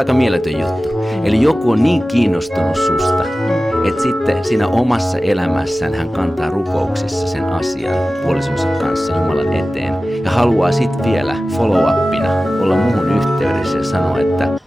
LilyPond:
<<
  \new Staff \with { instrumentName = "Clarinet" } { \time 5/4 \key fis \minor \tempo 4 = 124 r1 r4 | cis''8 a'8 a'8 b'8 cis''8 a'8 a'8 gis'8 fis'8. r16 | r1 r4 | e'8 fis'8 cis''4 b'4 a'4 fis'8. r16 |
r1 e''4 | cis''8 a'8 b'8 a'8 a'8 b'8 a'4 r4 | }
  \new Staff \with { instrumentName = "Felt piano" } { \time 5/4 \key fis \minor r8 a'8 cis'8 a'4 cis'8 fis'4 cis'8 a'8 | r8 cis'8 fis'8 cis'4 e'8 cis'4 a'8 cis'8~ | cis'8 a'8 cis'8 a'4 cis'8 fis'4 cis'8 a'8 | r8 cis'8 fis'8 cis'4 e'8 cis'4 a'8 cis'8~ |
cis'8 a'8 cis'8 a'4 cis'8 e'4 cis'8 gis'8 | r8 cis'8 fis'8 cis'4 e'8 cis'4 a'8 cis'8 | }
  \new Staff \with { instrumentName = "French horn" } { \time 5/4 \key fis \minor gis'4 fis'4 e'4 cis'4.~ cis'16 r16 | r1 r4 | r1 r4 | r1 r4 |
r1 r4 | r1 cis'8 cis'8 | }
  \new Staff \with { instrumentName = "Ambient pad" } { \time 5/4 \key fis \minor << { r1 r4 | r1 r4 | r1 r4 | e'1~ e'4~ |
e'2~ e'8 fis'2~ fis'8~ | fis'1~ fis'4 | } \\ { r1 r4 | r1 r4 | r1 r4 | <cis a>1~ <cis a>4~ |
<cis a>1~ <cis a>4~ | <cis a>1~ <cis a>4 | } >> }
  \new Staff \with { instrumentName = "Bass clarinet" } { \clef bass \time 5/4 \key fis \minor fis,8 r8 fis,8 r16 a,8. e,8 r8 fis,8 r16 fis,8 r16 | fis,8 r8 fis,8 r16 a,8. e,8 r8 fis,8 r16 fis,8 r16 | fis,8 r8 fis,8 r16 a,8. e,8 r8 fis,8 gis,8 fis,8 | fis,8 r8 fis,8 r16 cis8. fis,8 r8 fis,8 r16 fis,8 r16 |
fis,8 r8 fis,8 r16 cis8. fis,8 r8 fis,8 r16 fis,8 r16 | fis,8 r8 fis,8 r16 cis8. fis,8 r8 fis,8 r16 fis,8 r16 | }
>>